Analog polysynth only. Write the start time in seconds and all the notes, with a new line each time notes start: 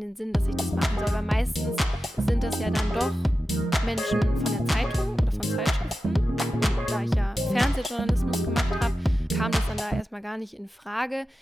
0.34 F3 G#3 D#4 G4
0.72 F3 G#3 D#4 G4
1.55 F3 G#3 D#4 A#4
2.27 F3 G#3 D#4 G5
2.66 F3 G#3 D#4 G4
3.49 F3 G#3 D#4 A#4
4.21 D#3 C#4 G#4
4.59 D#3 C4 C#4 G#4
5.42 D#3 C4 C#4 C5
6.15 D#3 C#4 G#4
6.53 D#3 C4 C#4 G#4
7.36 D#3 C4 C#4 C5
8.09 F3 G#3 D#4 G4
8.46 F3 G#3 D#4 G4
9.29 F3 G#3 D#4 A#4